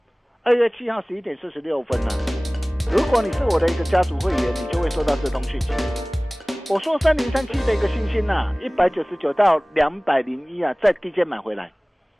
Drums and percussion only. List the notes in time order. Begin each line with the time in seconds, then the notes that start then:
1.92 kick, closed hi-hat
2.02 closed hi-hat
2.10 closed hi-hat, tambourine
2.19 cross-stick, snare
2.27 snare, closed hi-hat
2.45 closed hi-hat, open hi-hat, tambourine
2.55 cross-stick
2.63 closed hi-hat
2.80 kick, closed hi-hat, tambourine
2.90 snare
2.98 snare, closed hi-hat
3.07 kick, closed hi-hat
3.15 closed hi-hat, open hi-hat, tambourine
3.25 closed hi-hat
3.33 kick, closed hi-hat
3.50 closed hi-hat, tambourine
3.60 cross-stick
3.68 snare, closed hi-hat
3.85 closed hi-hat, open hi-hat, tambourine
3.95 cross-stick
4.03 closed hi-hat
4.21 kick, closed hi-hat, tambourine
4.30 snare
4.38 snare, closed hi-hat
4.47 kick
4.56 snare, closed hi-hat, open hi-hat, tambourine
4.73 kick, closed hi-hat
4.83 closed hi-hat
4.91 closed hi-hat, tambourine
5.00 cross-stick, snare
5.08 snare, closed hi-hat
5.26 closed hi-hat, open hi-hat, tambourine
5.35 cross-stick
5.43 closed hi-hat
5.61 kick, closed hi-hat, tambourine
5.70 snare
5.79 snare, closed hi-hat
5.88 kick, closed hi-hat
5.96 closed hi-hat, open hi-hat, tambourine
6.05 closed hi-hat
6.13 kick, closed hi-hat
6.31 closed hi-hat, tambourine
6.40 cross-stick
6.49 snare, closed hi-hat
6.66 open hi-hat, tambourine
6.75 cross-stick
6.84 closed hi-hat
7.01 kick, closed hi-hat, tambourine
7.19 snare, closed hi-hat
7.28 kick
7.36 snare, open hi-hat, tambourine
7.54 kick, crash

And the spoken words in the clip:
二月七号十一点四十六分呢、如果你是我的一个家族会员，你就会收到这通讯息啊。我说三零三七的一个信心呐、一百九十九到两百零一啊，在低阶买回来，